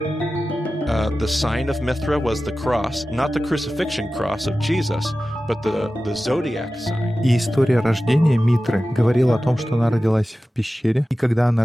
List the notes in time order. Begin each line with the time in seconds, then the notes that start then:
Already playing: D3 D#3 D#4
0.05 D#5, kendang low
0.20 D#4 F4 F5, kendang low
0.35 A5, kendang low
0.50 D5, kendang high
0.65 D#5, kendang high
0.81 D3 D4 D5, kendang high
0.87 D2
0.96 A#4, kendang slap
1.11 A4, kendang high
1.27 D5
1.42 D#4 D#5
1.56 F5
1.72 D5
1.87 D#5
2.01 D3 D4 D5, kendang low
2.18 A#4
2.32 A4, kendang slap, kendang high
2.48 D5
2.62 D#4 D#5, kendang slap, kendang low
2.77 F5
2.93 D5, kendang slap, kendang low
3.07 D#5, kendang slap
3.23 D3 D4 D5
3.39 A#4, kendang slap
3.53 A4
3.70 D5
3.83 D#4 D#5, kendang high
3.99 F5
4.14 D5, kendang high
4.29 D#5
4.44 A2 D3 D4 D5, kendang low
4.60 A#5
4.74 A5, kendang slap, kendang low
4.90 A#5
5.05 D#4 D5 D6, kendang slap
5.20 D#6
5.35 A5, kendang slap, kendang low
5.50 A#5, kendang slap
5.65 A3 A4 A5, kendang high
5.81 D#5, kendang slap
5.95 F5, kendang high
6.11 D#5
6.26 D4 D#4 D5
6.41 A#4
6.56 F5
6.72 D#5
6.86 A2 F3 F4 F5, kendang low
7.01 D#5
7.17 F5, kendang slap, kendang high
7.32 D#5
7.47 D4 D#4 D5, kendang slap, kendang low
7.62 D#5
7.78 A5, kendang slap, kendang low
7.93 F5, kendang slap
8.07 A3 A4 A5
8.22 A#5, kendang slap
8.38 D6
8.53 A5, kendang slap
8.68 D#4 F4 F5, kendang slap, kendang high
8.84 A5
8.98 D#5, kendang slap, kendang high
9.14 F5, kendang slap
9.28 D3 D#3 D#4 D#5, kendang low
9.43 D5, kendang slap
9.59 A#4, kendang slap, kendang low
9.90 D#4 F4